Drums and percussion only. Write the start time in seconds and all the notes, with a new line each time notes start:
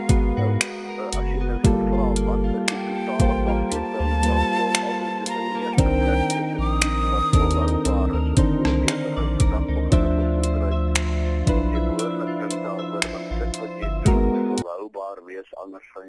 0.09 kick, closed hi-hat
0.61 finger snap, closed hi-hat
1.13 closed hi-hat
1.65 kick, closed hi-hat
2.16 closed hi-hat
2.68 finger snap, closed hi-hat
3.20 kick, closed hi-hat
3.72 closed hi-hat
4.23 closed hi-hat
4.75 finger snap, closed hi-hat
5.26 closed hi-hat
5.78 kick, closed hi-hat
6.30 closed hi-hat
6.82 finger snap, closed hi-hat
7.33 kick, closed hi-hat
7.51 closed hi-hat
7.68 closed hi-hat
7.85 closed hi-hat
8.37 kick, closed hi-hat
8.65 cross-stick
8.88 finger snap, closed hi-hat
9.40 kick, closed hi-hat
9.92 kick, closed hi-hat
10.44 closed hi-hat
10.95 finger snap, closed hi-hat
11.47 kick, closed hi-hat
11.99 closed hi-hat
12.51 closed hi-hat
13.02 finger snap, closed hi-hat
13.54 closed hi-hat
14.06 kick, closed hi-hat
14.58 closed hi-hat